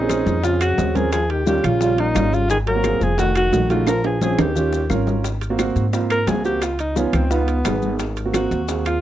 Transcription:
Already playing: A#1 A#2 D#4
0.01 C4 C#4 G#4
0.09 C4 C#4 G#4, high bongo, high conga, high timbale, low timbale, claves, maracas
0.26 F2, high conga, maracas
0.43 C#3 C4 C#4 F4 G#4, high bongo, high conga, high timbale, maracas
0.60 C#3 F#4, high bongo, high conga, high timbale, claves, maracas
0.78 D#2 C4 C#4 G#4, high bongo, low bongo, high conga, low timbale, maracas
0.95 F3 C4 C#4 G#4 A#4, high bongo, high conga, high timbale, maracas
1.12 F3 G#4, high bongo, high conga, high timbale, claves, maracas
1.29 D#3 G4, high bongo, high conga, high timbale
1.46 D#3 G3 C#4 F4 G4, high bongo, high conga, low timbale, maracas
1.63 A#1 C#3 F4, high conga, low conga, high timbale, claves, maracas
1.81 G3 C#4 F4, high bongo, maracas
1.97 A#2 D#4, high bongo, high timbale
2.15 G#1 G3 C#4 F4, high bongo, low bongo, high conga, high timbale, low timbale, claves, maracas
2.32 C#3 F4, high bongo, high conga, maracas
2.50 D#3 G#4, high bongo, high conga, maracas
2.67 F#3 A#4, high bongo, high conga, high timbale
2.75 A#3 C4 F#4
2.84 A#3 C4 G#4, high bongo, high conga, high timbale, low timbale, claves, maracas
3.01 F1 F3 G#4, high conga, maracas
3.18 D#3 A3 D#4 F#4, high bongo, high conga, high timbale, maracas
3.35 D#3 F#4, high bongo, high conga, high timbale, claves, maracas
3.52 A#1 A3 D#4 F#4, high bongo, low bongo, high conga, low timbale, maracas
3.70 C#3 A3 D#4 F4 F#4, high bongo, high conga, high timbale, maracas
3.87 F3 A#4, high bongo, high timbale, claves, maracas
4.04 F3 G#4, high bongo, high conga, high timbale
4.21 F3 C4 C#4 G#4, high conga, low timbale, maracas
4.38 D#2 D#3 G4, low bongo, high conga, low conga, high timbale, claves, maracas
4.56 C#4 F4 G4, high conga, low conga, low timbale, maracas
4.73 low bongo, maracas
4.90 G#1 C#4 F4 A#4, low bongo, high conga, claves, maracas
5.07 low bongo, high conga, low timbale, maracas
5.24 high bongo, high timbale, maracas
5.41 high bongo, high conga, high timbale, maracas
5.50 A#3 C4 F#4
5.59 A#3 C4 F#4, high bongo, high conga, high timbale, low timbale, claves, maracas
5.76 G#2, high bongo, high conga, maracas
5.93 A#3 C4 F4, high bongo, high conga, high timbale, maracas
6.10 A#4, high conga, high timbale, claves, maracas
6.27 C#2 A#3 C4 F#4 G#4, high bongo, low bongo, high conga, high timbale, low timbale, maracas
6.45 A#3 C4 F#4 G4, high bongo, maracas
6.62 F4, high bongo, high conga, high timbale, claves, maracas
6.79 D#4, high conga, high timbale, maracas
6.96 B3 C#4 D#4 F4, high bongo, high conga, low timbale, maracas
7.13 C#2 C4, high bongo, high conga, low conga, high timbale, claves, maracas
7.31 B3 D#4 F4, high bongo, high conga, maracas
7.48 high bongo, high conga, high timbale, maracas
7.65 G#1 B3 D#4 G#4, high bongo, low bongo, high conga, high timbale, low timbale, claves, maracas
7.82 high bongo, high conga, maracas
7.99 high bongo, high conga, high timbale, maracas
8.17 high bongo, high conga, high timbale, maracas
8.25 A#3 C4 F#4
8.34 A#3 C4 F#4, high bongo, high conga, high timbale, low timbale, claves, maracas
8.51 D#2, high bongo, high conga, maracas
8.68 A#3 C4 G#4, high bongo, high conga, high timbale, maracas
8.86 F4, high conga, high timbale, claves, maracas

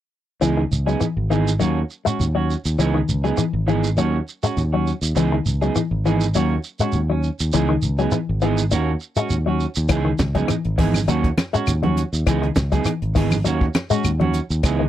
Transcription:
0.41 C#2 E3 B3 D#4 G#4, shekere
0.57 D#3
0.71 C#2, shekere
0.86 F#3 B3 D#4 G#4, shekere
1.00 E3, shekere
1.17 G#1
1.30 D#3 E3 B3 D#4 G#4, shekere
1.48 shekere
1.59 D#2 F#3 A#3 C#4 F#4, shekere
1.90 shekere
2.05 G#3 C#4 F#4, shekere
2.20 D#2, shekere
2.35 F#3 C#4 F#4
2.51 shekere
2.65 D#2, shekere
2.79 C#2 E3 B3 D#4 G#4, shekere
2.94 D#3
3.09 C#2, shekere
3.24 F#3 B3 D#4 G#4, shekere
3.38 E3, shekere
3.53 G#1
3.67 E3 B3 D#4 G#4, shekere
3.84 shekere
3.97 D#2 F#3 A#3 C#4 F#4, shekere
4.28 shekere
4.43 G#3 C#4 F#4, shekere
4.57 D#2, shekere
4.73 F#3 C#4 F#4
4.87 shekere
5.02 D#2, shekere
5.15 C#2 E3 B3 D#4 G#4, shekere
5.32 D#3
5.46 C#2, shekere
5.61 F#3 B3 D#4 G#4, shekere
5.76 E3, shekere
5.91 G#1
6.05 E3 B3 D#4 G#4, shekere
6.21 shekere
6.35 D#2 F#3 A#3 C#4 F#4, shekere
6.64 shekere
6.80 G#3 C#4 F#4, shekere
6.92 D#2, shekere
7.10 F#3 C#4, muted clean electric guitar stroke
7.23 shekere
7.40 D#2, shekere
7.53 C#2 E3 B3 D#4 G#4, shekere
7.69 D#3
7.82 C#2, shekere
7.98 F#3 B3 D#4 G#4, shekere
8.12 E3, shekere
8.29 G#1
8.41 E3 B3 D#4 G#4, shekere
8.58 shekere
8.71 D#2 A#3 C#4 F#4, muted clean electric guitar stroke, shekere
9.01 shekere
9.16 G#3 C#4 F#4, shekere
9.30 D#2, shekere
9.46 F#3 C#4 F#4
9.60 shekere
9.75 D#2, shekere
9.89 C#2 E3 B3 D#4 G#4, kick, closed hi-hat, claves, shekere
10.05 D#3
10.19 C#2, kick, snare, closed hi-hat, high conga, shekere
10.35 F#3 B3 D#4 G#4, kick, closed hi-hat, high conga, shekere
10.48 E3, closed hi-hat, claves, shekere
10.65 G#1, closed hi-hat
10.78 E3 B3 D#4 G#4, kick, open hi-hat, shekere
10.94 snare, high conga, claves, shekere
11.08 D#2 F#3 A#3 C#4 F#4, closed hi-hat, shekere
11.24 kick, closed hi-hat
11.38 snare, closed hi-hat, high conga, claves, shekere
11.53 G#3 C#4 F#4, closed hi-hat, shekere
11.67 D#2, closed hi-hat, claves, shekere
11.83 F#3 C#4 F#4, closed hi-hat, high conga
11.97 closed hi-hat, shekere
12.13 D#2, shekere
12.26 C#2 E3 B3 D#4 G#4, kick, closed hi-hat, claves, shekere
12.42 D#3, closed hi-hat
12.56 C#2, kick, snare, closed hi-hat, high conga, shekere
12.72 F#3 B3 D#4 G#4, kick, closed hi-hat, shekere
12.85 E3, closed hi-hat, claves, shekere
13.02 G#1, closed hi-hat
13.15 D#3 E3 B3 D#4 G#4, kick, open hi-hat, shekere
13.31 high conga, claves, shekere
13.44 D#2 F#3 A#3 C#4 F#4, closed hi-hat, shekere
13.61 kick
13.74 snare, closed hi-hat, high conga, claves, shekere
13.90 G#3 C#4 F#4, closed hi-hat, shekere
14.04 D#2, closed hi-hat, claves, shekere
14.20 F#3 C#4 F#4, closed hi-hat, high conga
14.34 closed hi-hat, shekere
14.50 D#2, shekere
14.63 C#2 E3 B3 D#4 G#4, muted clean electric guitar stroke, kick, closed hi-hat, claves, shekere
14.79 D#3

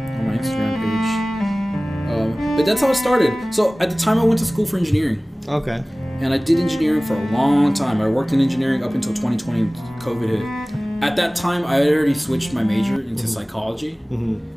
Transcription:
Already playing: C3
0.44 C4
0.75 A3
1.40 G3
1.73 F2 D3
2.39 D4
2.72 B3
3.42 A3
3.78 E2 E3
5.88 F2 C3
6.54 C4
6.85 A3
7.50 G3
7.84 F3
8.17 E3
8.49 F3
8.66 G3
8.79 G#3
9.43 E3
9.76 B2
10.40 B3
10.70 G#3
11.31 F3
11.63 E3
11.93 D3
12.25 E3
12.43 F3
12.58 G3

